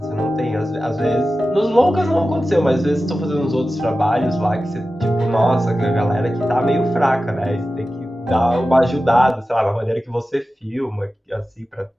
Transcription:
felt piano
Already playing: G#2 D#3 C4 D#4 G4 G#4 A#4 D#5 F5 G5
0.18 D#3 C5 G5
0.98 C4 G#4 F5
1.04 D#5
1.11 G#4 F5
1.39 G4 D#5
1.81 G2
2.22 D#3
2.62 F3
3.02 G3
3.40 D#3
3.79 G5
4.00 F5
4.22 F3 D#5
5.00 A#2 G#4 F5
5.34 G#5
5.40 F3 A#4 G5
5.79 C#4 G#4 F5
6.22 F4
6.40 G4 D#5
6.61 F3 G#4 F5
7.45 C#4
8.27 F2 C5 G5
8.70 C3
9.11 G3

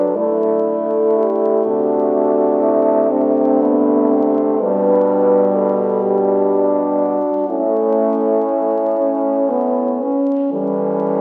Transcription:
french horn
Already playing: D3 F#3 D4 B4
0.16 A3 E4 A4
1.18 G4
1.66 C3 D4 F#4
2.61 E4
3.10 A3 C4 D4
3.61 B3
4.11 C4
4.60 B2 G3 D4 B4
5.56 A4
6.02 D4 G4
7.00 F#4
7.49 A2 A3 C#4 E4
8.98 C#4
9.50 B3
10.01 C#4
10.52 E3 G3 C#4 A4

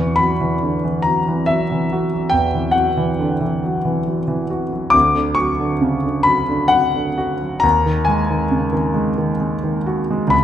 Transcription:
grand piano
Already playing: E2 E3 C#6
0.16 F#3 B5
0.41 E3
0.63 D3
0.85 E3
1.02 F#3 A#5
1.28 E3
1.46 F#3 E5
1.72 E3
1.92 F#4
2.13 F#3
2.30 E2 G5
2.55 E3
2.71 F#5
2.76 F#3
2.97 E3
3.19 D3
3.41 E3
3.64 F#3
3.85 E3
4.06 F#3
4.28 E3
4.50 F#4
4.72 F#3
4.90 D2 D6
5.15 D3
5.35 F#3 C#6
5.60 D3
5.81 C#3
6.04 D3
6.23 F#3 B5
6.49 D3
6.68 F#3 F#5
6.95 D3
7.18 F#4
7.41 F#3
7.60 D#2 A#5
7.86 D#3
8.05 G#3 G#5
8.30 D#3
8.51 C#3
8.73 D#3
8.94 G#3
9.18 D#3
9.40 G#3
9.64 D#3
9.87 F#4
10.11 G#3
10.27 C#2 B5

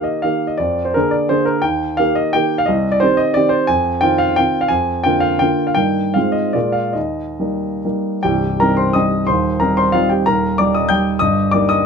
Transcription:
grand piano
Already playing: D#3 A#3 G4
0.04 D#5
0.22 D#3 A#3 G4 F5
0.47 D#5
0.58 F2 D5
0.85 C5
0.94 D3 A#3 G#4 A#4
1.11 D5
1.29 D3 A#3 G#4 C5
1.45 A#4
1.62 D#2 G5
1.97 D#3 A#3 G4 F5
2.15 D#5
2.33 D#3 A#3 G4 G5
2.58 F5
2.66 C2 D#5
2.92 D5
3.00 D#3 C4 G4 C5
3.17 D#5
3.34 D#3 C4 G4 D5
3.49 C5
3.67 F2 G#5
4.01 D#3 C4 F4 G5
4.18 F5
4.36 D#3 C4 F4 G5
4.61 F5
4.68 F2 G#5
5.04 D3 A#3 F4 G5
5.20 F5
5.39 D3 A#3 F4 G5
5.67 F5
5.75 G2 D#3 A#3 D#4 G5
6.14 G#2 G#3 C4 F4 F5
6.32 D#5
6.53 A#2 G#3 A#3 F4 D5
6.72 F5
6.93 D#2 D#5
7.39 G3 A#3 D#4
7.85 G3 A#3 D#4
8.23 C1 C2 G4 G5
8.60 G3 C4 D#4 A#4 A#5
8.77 C5 C6
8.93 G3 C4 D#4 D#5 D#6
9.27 D#1 D#2 C5 C6
9.60 G3 C4 D#4 A#4 A#5
9.77 C5 C6
9.92 G3 C4 D#4 F4 F5
10.10 G4 G5
10.26 D#1 D#2 A#4 A#5
10.58 G3 D#4 D5 D6
10.74 D#5 D#6
10.89 G3 D#4 G5 G6
11.19 G1 G2 D#5 D#6
11.51 G3 A#3 D#4 D5 D6
11.69 D#5 D#6

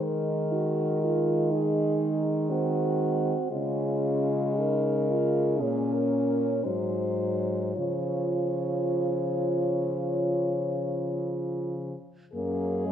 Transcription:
french horn
Already playing: D#3 G#3 D#4
0.04 A#4
0.52 F#4
1.03 F4
1.52 D#4 G#4
2.51 C4 F#4
3.52 C#3 G#3 C#4 F4
4.58 D#4 A#4
5.10 F4
5.60 A#2 C#4 G#4
5.94 A#4
6.64 G#2 F#3 D#4 C5
7.76 C#3 F3 F4 C#5
12.33 F#2 A#3 C#4 G#4
12.86 G#3

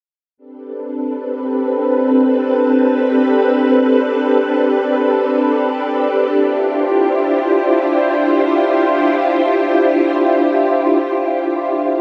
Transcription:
string machine
0.37 C4 D4 G4 A4 B4
6.27 E4 F4 C5

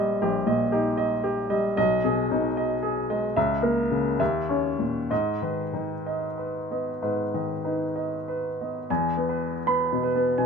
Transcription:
grand piano
Already playing: A#1 A#2 G3 D#4 G4 D#5
0.22 A#1 G4
0.46 A#2 D#5
0.72 D#4 G4
0.97 D#5
1.24 G4
1.50 G3 D#5
1.77 B1 D#5
2.04 B2 G#4
2.31 B2 D#4
2.57 D#5
2.83 G#4
3.10 G#3 D#5
3.36 C#2 E5
3.62 A#3 A#4
3.91 C#3
4.19 D#2 E5
4.49 C#4 C#5
4.79 A#2
5.10 G#2 D#5
5.42 D#3 B4
5.73 D#3 D#4
6.06 D#5
6.38 B4
6.71 B3 D#5
7.02 G#2 B4
7.34 D#3 D#5
7.64 D#4 B4
7.96 D#5
8.28 B4
8.61 B3 D#5
8.90 E2 G#5
9.17 B3
9.29 B4
9.67 B3 B5
9.93 B2
10.03 B4
10.15 B3
10.38 B2 G#5

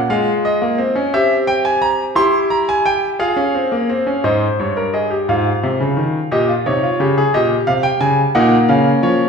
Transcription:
grand piano
0.10 G#3 F4 F5
0.45 D#5
0.62 A#3
0.78 C4
0.95 C#4
1.14 C4 G4 E5
1.47 G5
1.65 G#5
1.82 A#5
2.15 E4 G4 C6
2.50 A#5
2.69 G#5
2.86 G5
3.19 F4 G#4 F5
3.36 C#4
3.55 C4
3.72 A#3
3.90 C4
4.07 C#4
4.24 G#2 C5 D#5
4.60 G2 C#5
4.77 A#4
4.94 G#4 D#5
5.10 G4
5.29 G#2 F4 F5
5.63 C3
5.80 C#3
5.97 D#3
6.31 A#2 G4 D#5
6.49 F4
6.66 C3 D#4 C#5
6.83 F4
7.00 C#3 G4
7.18 G#4
7.34 A#2 G4 D#5
7.67 C3 F5
7.83 G5
8.01 C#3 G#5
8.35 A#2 A#3 D#4 F#5
8.69 C#3 C#4 F5
9.03 F3 C#5

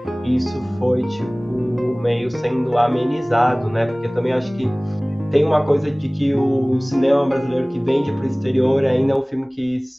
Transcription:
hollow-body jazz guitar
0.05 F2 F3 G#3 D#4 G#4
0.46 G#4
0.61 G2
1.01 G#2 A#4
1.19 A#2 F3 G#3 D4
1.59 D4
1.78 C5
2.34 D#3 D#4 A#4
2.72 A4
2.91 D#4 F4
3.30 D#4
3.48 A#2 G4
3.89 A#4
4.06 F3
4.44 G3
4.63 G#2 D#3 C4 F#4 G#4
5.02 C4
5.20 D#3
5.59 G#4
5.78 D#3
6.34 A#2 F#4
6.72 C3
6.91 C#3 F3 A#3 C#4 F4
7.31 G#4
7.49 F3
7.88 A#4
8.06 G#2 C#4
8.64 D#3
9.02 C#3

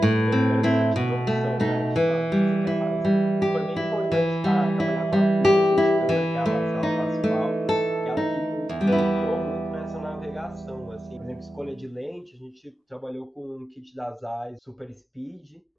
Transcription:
nylon-string guitar
0.02 A2
0.32 C4
0.63 C4 E4
0.96 B2
1.27 A3
1.60 A3 D#4
1.96 E3
2.32 G3
2.67 E4
3.05 G3
3.42 G4
3.76 E4
4.12 E3
4.44 G3
4.80 E4
5.13 G3
5.45 G4
5.78 E4
6.09 E3
6.46 A3
6.83 D#4
7.24 A3
7.69 A4
8.17 D#4
8.69 E2
8.81 G3
8.87 B3
8.92 E4
8.98 G4

